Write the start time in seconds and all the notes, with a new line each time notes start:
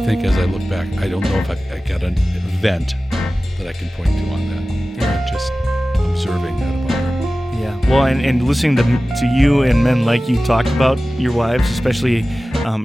Already playing: A#1 A#3
0.28 F1 F2 D#3 G3 A3 C4 D#4, kick, ride
0.60 ride
0.91 F1, ride
1.22 C2 F2 D#3 A3 C4, snare, ride
1.56 ride
1.85 C2, ride
2.17 F2, kick, ride
2.48 ride
2.80 C2, ride
3.10 F1 F2 D#3 A3 C4, snare, ride
3.43 ride
3.74 ride
4.05 F1 G3 A3 D#4, kick, ride
4.37 ride
4.68 F1, ride
4.99 C2 F2 D#3 A3 C4 F5, snare, ride
5.32 C5, ride
5.63 C2 C5, ride
5.94 F2, kick, ride
5.99 G#4
6.26 F4, ride
6.57 C2 C4, ride
6.88 F1 F2 D#3 A3 C4, snare, ride
6.93 C4
7.20 E4 F4, ride
7.52 ride
7.82 D2 D3 F#3 A#3 C4 F#4, kick, ride
8.14 ride
8.46 D2, ride
8.76 A#1 D3 A#3 C4 F#4, snare, ride
9.08 F5, ride
9.40 A#1 D5, kick, ride
9.70 D3 C5, kick, ride
10.02 ride
10.06 A4
10.34 A#1 F#4, ride
10.65 D2 D3 A#3 C4 F#4, snare, ride
10.97 ride
11.28 snare, ride
11.58 G1 G2 F3 A3 A#3 D4, kick, ride
11.90 ride
12.21 G1, ride
12.51 D2 G2 F3 A#3 D4, snare, ride
12.56 A#4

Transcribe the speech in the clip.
think as I look back, I don't know if I've I got an event that I can point to on that, Yeah. but just observing that about her. Yeah, well, and, and listening to to you and men like you talk about your wives, especially um,